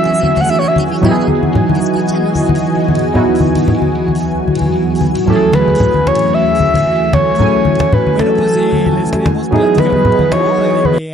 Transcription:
0.00 9.48 E3 medium
0.00 0.98 F#3 medium
0.00 0.98 A3 medium
0.00 0.99 C#4 medium
0.00 0.99 E4 medium
0.00 9.48 F#4 medium
0.00 1.00 G#4 medium
0.00 0.42 E5 loud
0.00 9.48 G#5 medium
0.00 downlifter medium
0.10 cajon slap soft
0.23 cajon slap soft
0.23 high conga medium
0.37 0.51 F#5 medium
0.37 cajon slap soft
0.37 high conga medium
0.49 0.60 E5 medium
0.49 cajon slap soft
0.59 0.69 C#5 medium
0.63 cajon slap soft
0.68 0.76 E5 medium
0.76 cajon slap soft
0.76 high conga medium
0.90 cajon slap soft
1.01 3.10 F#3 medium
1.01 3.11 B3 medium
1.01 3.11 D#4 medium
1.01 3.12 E4 medium
1.01 1.10 G4 medium
1.01 5.23 D#5 medium
1.01 cajon slap soft
1.01 low conga medium
1.11 3.15 G#4 medium
1.16 cajon slap soft
1.28 cajon slap soft
1.28 high conga medium
1.43 cajon slap soft
1.43 high conga medium
1.55 cajon slap soft
1.55 low conga medium
1.69 cajon slap soft
1.69 high conga medium
1.82 cajon slap medium
1.96 cajon slap soft
2.09 cajon slap soft
2.23 cajon slap soft
2.35 cajon slap soft
2.35 high conga medium
2.49 cajon slap soft
2.49 high conga medium
2.62 cajon slap soft
2.76 cajon slap soft
2.88 cajon slap soft
2.88 high conga medium
3.02 cajon slap soft
3.14 5.23 F#3 medium
3.14 5.23 B3 medium
3.14 5.24 D#4 medium
3.14 5.24 E4 medium
3.14 5.24 F#4 medium
3.14 cajon slap soft
3.14 low conga medium
3.29 cajon slap soft
3.40 cajon slap soft
3.40 high conga medium
3.55 cajon slap soft
3.55 high conga medium
3.68 cajon slap soft
3.68 low conga medium
3.82 cajon slap soft
3.82 high conga medium
3.94 cajon slap soft
4.08 cajon slap soft
4.08 high conga soft
4.21 cajon slap soft
4.35 cajon slap soft
4.47 cajon slap soft
4.47 high conga medium
4.61 cajon slap soft
4.61 high conga medium
4.74 cajon slap soft
4.88 cajon slap soft
5.01 cajon slap soft
5.01 high conga medium
5.14 cajon slap soft
5.26 7.35 F#3 medium
5.26 7.36 A3 medium
5.26 9.48 A3 medium
5.26 7.36 C#4 medium
5.26 7.36 E4 medium
5.26 5.35 G4 medium
5.26 5.56 A4 loud
5.26 cajon slap soft
5.26 low conga medium
5.36 7.40 G#4 medium
5.41 cajon slap soft
5.53 6.09 B4 loud
5.53 cajon slap medium
5.53 high conga medium
5.67 cajon slap soft
5.67 high conga medium
5.80 cajon slap soft
5.80 low conga medium
5.94 cajon slap soft
5.94 high conga medium
6.07 6.36 C#5 loud
6.07 cajon slap medium
6.21 cajon slap soft
6.33 7.15 E5 loud
6.33 cajon slap soft
6.47 cajon slap soft
6.60 cajon slap soft
6.60 high conga medium
6.74 high conga medium
6.86 cajon slap soft
7.00 cajon slap soft
7.13 7.95 C#5 loud
7.13 cajon slap medium
7.13 high conga medium
7.27 cajon slap soft
7.39 9.47 F#3 medium
7.39 9.48 A3 medium
7.39 9.48 C#4 medium
7.39 9.49 E4 medium
7.39 9.49 G#5 medium
7.39 cajon slap soft
7.39 low conga medium
7.53 cajon slap soft
7.65 cajon slap soft
7.65 high conga medium
7.80 cajon slap medium
7.80 high conga medium
7.92 8.21 B4 medium
7.92 cajon slap soft
7.92 low conga medium
8.06 cajon slap soft
8.06 high conga medium
8.19 9.26 A4 medium
8.19 cajon slap medium
8.33 cajon slap soft
8.46 cajon slap soft
8.60 cajon slap soft
8.72 cajon slap soft
8.72 high conga medium
8.86 cajon slap soft
8.86 high conga medium
8.99 cajon slap soft
9.13 cajon slap medium
9.26 cajon slap medium
9.26 high conga medium
9.39 cajon slap soft
9.51 10.98 E3 medium
9.51 10.98 F#3 medium
9.51 10.98 B3 medium
9.51 10.98 D#4 medium
9.51 10.98 E4 medium
9.51 10.98 F#4 medium
9.51 10.98 G#4 medium
9.51 9.81 G#4 loud
9.51 10.98 G#4 medium
9.51 10.98 D#5 medium
9.51 cajon slap soft
9.51 low conga medium
9.66 cajon slap soft
9.77 10.34 B4 loud
9.77 cajon slap medium
9.77 high conga medium
9.92 cajon slap soft
9.92 high conga medium
10.05 cajon slap soft
10.05 low conga medium
10.19 cajon slap soft
10.19 high conga medium
10.32 10.87 C#5 loud
10.32 cajon slap medium
10.45 cajon slap soft
10.58 cajon slap soft
10.72 cajon slap soft
10.85 10.98 B4 loud
10.85 cajon slap soft
10.85 high conga medium

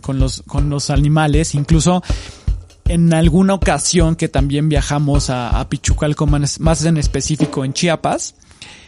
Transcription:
0.03 closed hi-hat medium
0.20 kick loud
0.20 closed hi-hat medium
0.58 kick loud
0.58 cross-stick loud
0.58 closed hi-hat medium
0.96 kick medium
0.96 closed hi-hat medium
1.18 closed hi-hat medium
1.34 kick loud
1.34 closed hi-hat medium
1.57 cross-stick medium
1.72 kick medium
1.72 closed hi-hat medium
1.94 closed hi-hat soft
2.10 kick loud
2.10 cross-stick loud
2.10 closed hi-hat medium
2.32 closed hi-hat soft
2.48 kick medium
2.48 closed hi-hat medium
2.70 closed hi-hat medium
2.86 kick loud
2.86 closed hi-hat medium
3.07 closed hi-hat medium
3.24 kick loud
3.24 closed hi-hat medium
3.62 kick loud
3.62 cross-stick loud
3.62 closed hi-hat medium
4.00 kick medium
4.00 closed hi-hat medium
4.24 closed hi-hat medium
4.38 kick loud
4.38 closed hi-hat loud
4.76 kick medium
4.76 closed hi-hat medium
4.98 closed hi-hat soft
5.14 kick loud
5.14 cross-stick loud
5.14 closed hi-hat medium
5.37 closed hi-hat soft
5.52 kick medium
5.52 closed hi-hat medium
5.74 closed hi-hat medium
5.90 kick loud
5.90 closed hi-hat medium
6.11 closed hi-hat medium
6.28 kick medium
6.28 closed hi-hat medium
6.66 kick loud
6.66 cross-stick loud
6.66 closed hi-hat medium
7.04 kick medium
7.04 open hi-hat medium
7.27 closed hi-hat medium
7.42 snare loud

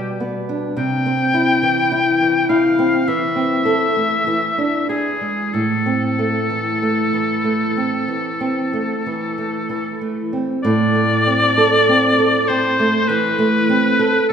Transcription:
0.00 0.73 B2 soft
0.00 0.38 G3 soft
0.00 0.20 G4 medium
0.20 0.66 B3 soft
0.49 0.78 D4 soft
0.77 3.03 C3 soft
0.77 2.46 G5 medium
1.06 1.51 C4 soft
1.34 1.80 E4 soft
1.62 2.09 E3 soft
1.92 2.38 E4 soft
2.21 2.67 E3 soft
2.49 2.96 E4 soft
2.49 3.10 F5 medium
2.79 3.08 C4 soft
3.08 4.23 E3 soft
3.08 4.88 E5 medium
3.36 3.84 C4 soft
3.65 4.14 A4 soft
3.97 4.27 A3 soft
4.27 5.50 E3 soft
4.58 5.08 D4 soft
4.89 5.55 G#4 soft
4.89 5.41 G#4 soft
5.21 5.54 G#3 soft
5.54 8.05 A2 soft
5.54 10.01 A4 soft
5.86 6.38 C4 soft
6.19 6.70 A3 soft
6.50 7.01 E3 soft
6.82 7.33 A3 soft
7.13 7.64 E3 soft
7.44 7.96 A3 soft
7.77 8.28 C4 soft
8.08 8.60 E3 soft
8.41 8.92 C4 soft
8.73 9.24 A3 soft
9.06 9.56 E3 soft
9.38 9.88 A3 soft
9.69 10.20 E3 soft
10.01 10.52 A3 soft
10.33 10.64 C4 soft
10.63 13.04 A2 medium
10.63 12.49 D5 loud
10.95 11.44 A3 soft
11.27 11.75 C4 soft
11.58 12.06 A4 soft
11.89 12.36 C4 medium
12.19 12.66 A4 soft
12.47 12.97 C4 soft
12.47 13.09 C5 medium
12.80 13.27 A3 soft
13.08 13.57 E3 medium
13.08 14.28 B4 medium
13.39 13.87 A3 medium
13.69 14.17 C4 soft
13.99 14.33 A4 medium
14.29 14.33 A4 medium

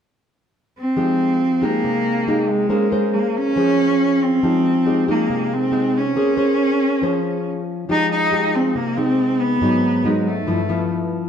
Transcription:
0.79 1.66 C4 medium
0.96 1.81 F3 medium
0.96 1.40 G#3 medium
0.96 1.40 D#4 soft
0.96 1.40 G4 medium
1.62 2.23 G#3 medium
1.62 2.50 A#3 medium
1.62 2.23 D#4 medium
1.62 2.24 G4 medium
1.84 2.68 C3 medium
2.28 2.69 G#3 medium
2.28 2.69 D#4 medium
2.28 2.69 G4 medium
2.48 3.15 G#3 medium
2.69 3.54 A#3 medium
2.69 2.88 C#4 medium
2.69 2.88 G#4 soft
2.69 2.88 C5 soft
2.92 3.53 C#4 soft
2.92 3.53 G#4 medium
2.92 3.53 C5 medium
3.14 3.38 A#3 medium
3.37 4.24 C#4 loud
3.56 4.40 F3 medium
3.56 4.39 C#4 soft
3.56 4.40 G#4 soft
3.56 4.40 C5 medium
4.22 5.08 C4 medium
4.43 5.27 F3 medium
4.43 4.71 G#3 medium
4.43 4.71 D#4 medium
4.43 4.71 G4 medium
4.86 5.04 G#3 medium
4.86 5.04 D#4 soft
4.86 5.04 G4 medium
5.07 5.69 G#3 medium
5.07 5.55 A#3 medium
5.07 5.69 D#4 soft
5.07 5.69 G4 medium
5.30 6.14 C3 medium
5.54 5.99 C4 medium
5.72 6.01 G#3 medium
5.72 6.01 D#4 medium
5.72 6.02 G4 medium
5.97 7.47 C#4 medium
6.16 7.00 A#3 medium
6.16 6.34 C#4 medium
6.16 6.34 G#4 medium
6.16 6.35 C5 medium
6.37 6.98 C#4 soft
6.37 6.98 G#4 medium
6.37 6.99 C5 medium
7.02 7.86 F3 medium
7.02 7.60 C#4 soft
7.02 7.60 G#4 soft
7.02 7.61 C5 medium
7.89 8.73 F3 medium
7.89 8.29 G#3 medium
7.89 8.29 D#4 medium
7.89 8.10 D#4 loud
7.89 8.29 G4 medium
8.12 8.57 D#4 loud
8.32 8.75 G#3 medium
8.32 8.75 D#4 medium
8.32 8.75 G4 medium
8.55 8.78 C4 medium
8.75 9.59 C3 medium
8.75 8.98 A#3 medium
8.97 9.58 G#3 medium
8.97 9.42 C4 medium
8.97 9.58 D#4 medium
8.97 9.59 G4 medium
9.40 10.08 B3 medium
9.62 10.46 G#2 medium
9.62 10.01 F#3 medium
9.62 10.01 B3 medium
9.62 10.02 D#4 medium
10.04 10.33 F#3 medium
10.04 10.30 G#3 medium
10.04 10.34 B3 medium
10.04 10.34 D#4 medium
10.29 10.92 A3 medium
10.47 11.28 G2 medium
10.47 10.60 F3 medium
10.47 10.60 B3 medium
10.47 10.61 E4 medium
10.69 11.28 F3 medium
10.69 11.28 B3 medium
10.69 11.28 E4 medium

